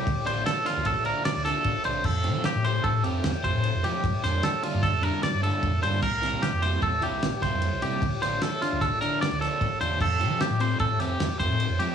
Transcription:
<<
  \new Staff \with { instrumentName = "Clean electric guitar" } { \time 5/4 \key bes \lydian \tempo 4 = 151 g'8 c''8 a'8 f'8 a'8 bes'8 d''8 a'4 c''8 | a'4 g'8 c''8 a'8 g'4 c''4 g'8~ | g'8 c''8 a'8 f'8 a'8 bes'8 d''8 a'4 c''8 | bes'4 g'8 c''8 a'8 g'4 c''4 g'8~ |
g'8 c''8 a'8 f'8 a'8 bes'8 d''8 a'4 c''8 | a'4 g'8 c''8 a'8 g'4 c''4 g'8 | }
  \new Staff \with { instrumentName = "Overdriven electric guitar" } { \clef bass \time 5/4 \key bes \lydian r8 <d f bes d'>8 r8 <d f bes d'>8 r8 <d f bes d'>8 r8 <d f bes d'>8 r8 <d f bes d'>8 | r8 <c f a c'>8 r8 <c f a c'>8 r8 <c f a c'>8 r8 <c f a c'>8 r8 <c f a c'>8 | r8 <d g bes d'>8 r8 <d g bes d'>8 r8 <d g bes d'>8 r8 <d g bes d'>8 r8 <d g bes d'>8 | r8 <c g bes e'>8 r8 <c g bes e'>8 r8 <c g bes e'>8 r8 <c g bes e'>8 r8 <c g bes e'>8 |
r8 <d f bes d'>8 r8 <d f bes d'>8 r8 <d f bes d'>8 r8 <d f bes d'>8 r8 <d f bes d'>8 | r8 <c f a c'>8 r8 <c f a c'>8 r8 <c f a c'>8 r8 <c f a c'>8 r8 <c f a c'>8 | }
  \new Staff \with { instrumentName = "Fingered electric bass" } { \clef bass \time 5/4 \key bes \lydian d,16 r16 a,,8 r8. d,8 a,,8 r8 d,8 r16 a,,8 c,8 | f,8. f8 a,8. a,8 f,8 e,16 r16 f,16 a,8 f,16 f8 | g,16 r16 f,8 r8. g,8 f,8 r8 g,8 r16 f,8 g,8 | c,8. c8 f,8. e,8 c,8 bes,,16 r16 c,16 f,8 c,16 c8 |
d,16 r16 a,,8 r8. d,8 a,,8 r8 d,8 r16 a,,8 e,8 | f,8. f8 a,8. a,8 f,8 e,16 r16 f,16 a,8 f,16 f8 | }
  \new DrumStaff \with { instrumentName = "Drums" } \drummode { \time 5/4 <bd cymr>8 cymr8 <cymr sn>8 <cymr sn>8 <bd cymr>8 cymr8 <cymr sn>8 <cymr sn>8 <bd cymr>8 cymr8 | <cymc bd>8 cymr8 <cymr sn>8 cymr8 <bd cymr>8 cymr8 <cymr sn>8 <bd cymr>8 cymr8 cymr8 | <bd cymr>8 <cymr sn>8 <cymr sn>8 cymr8 <bd cymr sn>8 cymr8 <cymr sn>8 cymr8 <bd cymr>8 cymr8 | <cymc bd>8 <cymr sn>8 <cymr sn>8 cymr8 <bd cymr>8 cymr8 <cymr sn>8 <bd cymr sn>8 cymr8 cymr8 |
<bd cymr>8 <cymr sn>8 <cymr sn>8 <cymr sn>8 <bd cymr sn>8 cymr8 <cymr sn>8 <cymr sn>8 <bd cymr>8 cymr8 | <cymc bd>8 cymr8 <cymr sn>8 cymr8 <bd cymr>8 <cymr sn>8 <cymr sn>8 <bd cymr>8 cymr8 cymr8 | }
>>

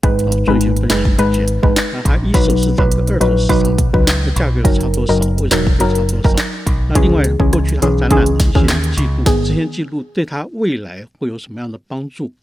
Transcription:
<<
  \new Staff \with { instrumentName = "Synth pluck" } { \time 4/4 \key gis \minor \tempo 4 = 104 <gis dis' b'>8. <gis dis' b'>16 r8 <gis dis' b'>16 r16 <gis dis' b'>16 r8 <gis dis' b'>16 r4 | <fis dis' b'>8. <fis dis' b'>16 r8 <fis dis' b'>16 r16 <fis dis' b'>16 r8 <fis dis' b'>16 r4 | <fis dis' ais'>8. <fis dis' ais'>16 r8 <fis dis' ais'>16 r16 <fis dis' ais'>16 r8 <fis dis' ais'>16 r4 | <e cis' gis'>8. <e cis' gis'>16 r8 <e cis' gis'>16 r16 <e cis' gis'>16 r8 <e cis' gis'>16 r4 |
<dis b gis'>8 r2. r8 | }
  \new Staff \with { instrumentName = "Picked electric bass" } { \clef bass \time 4/4 \key gis \minor gis,,8. gis,,8. fis,,8 gis,,8. gis,,16 r8 ais,,8 | b,,8. b,,8. ais,,8 b,,8. cis,8. b,,8 | r8. fis,,8. e,,8 fis,,8. fis,,16 r8 b,,8 | cis,8. cis,8. b,,8 cis,8. dis,8. cis,8 |
gis,,8 r2. r8 | }
  \new DrumStaff \with { instrumentName = "Drums" } \drummode { \time 4/4 <hh bd>16 hh16 hh8 hh16 hh16 <hc hh sn>16 bd16 hh16 hh16 hh16 bd16 <hc hh sn>8 <hh bd>8 | <hh bd>16 hh16 hh16 bd16 hh16 hh16 hh8 <hh bd>16 hh16 <hh bd>16 bd16 <hc hh sn>8 hh8 | <hh bd>16 hh16 hh8 hh16 hh16 <hc hh sn>16 bd16 hh16 hh16 hh16 bd16 <hc hh sn>8 <hh bd>8 | <hh bd>8 hh16 bd16 <hh ss>16 hh16 hh8 <hh bd>16 hh16 <hh bd sn>16 bd16 <hc hh ss sn>16 hh16 hh8 |
<bd sn>4 r4 r4 r4 | }
>>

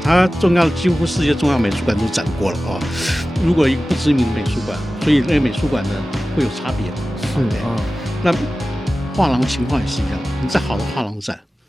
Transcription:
<<
  \new Staff \with { instrumentName = "Overdriven electric guitar" } { \time 4/4 \key e \mixolydian \tempo 4 = 109 e,8 e8 b8 d'8 b8 e8 d'8 gis'8 | e,8 e8 b8 d'8 b8 e8 d'8 gis'8 | gis,8 fis8 bis8 dis'8 bis8 fis8 dis'8 gis'8 | gis,8 fis8 bis8 dis'8 bis8 fis8 dis'8 gis'8 |
cis8 fis8 cis'8 b8 cis'8 fis8 b8 gis'8 | }
  \new Staff \with { instrumentName = "Overdriven electric guitar" } { \time 4/4 \key e \mixolydian e,4 e8 b8 d'8 b8 e8 b8 | e,4 e8 b8 d'8 b8 e8 b8 | gis,4 fis8 bis8 dis'8 bis8 fis8 bis8 | gis,4 fis8 bis8 dis'8 bis8 fis8 bis8 |
cis4 fis8 cis'8 b8 cis'8 fis8 cis'8 | }
  \new Staff \with { instrumentName = "Fingered electric bass" } { \clef bass \time 4/4 \key e \mixolydian e,,8 e,,8 e,,8 e,,8 e,,8 e,,8 e,,4 | e,,8 e,,8 e,,8 e,,8 e,,8 e,,8 e,,8 e,,8 | gis,,8 gis,,8 gis,,8 gis,,8 gis,,8 gis,,8 gis,,4 | gis,,8 gis,,8 gis,,8 gis,,8 gis,,8 gis,,8 gis,,8 gis,,8 |
cis,8 cis,8 cis,8 cis,8 cis,8 cis,8 cis,4 | }
  \new DrumStaff \with { instrumentName = "Drums" } \drummode { \time 4/4 <hho bd>8 hho8 <hho sn>16 sn16 <hho bd>8 <hho bd>8 hho8 <hho sn>8 <hho sn>8 | <hho bd>8 hho8 <hho sn>8 <hho bd>8 <hho bd>8 hho8 <hho sn>8 hho8 | <cymc bd>8 hho8 <hho sn>16 sn16 <hho bd>8 <hho bd>8 hho8 <hho sn>8 hho8 | <hho bd>8 hho8 <hho sn>8 <hho bd>8 <hho bd>8 hho8 <hho sn>8 <hho sn>8 |
<hho bd>8 hho8 <hho sn>8 <hho bd>8 <hho bd>8 hho8 <hho sn>8 hho8 | }
>>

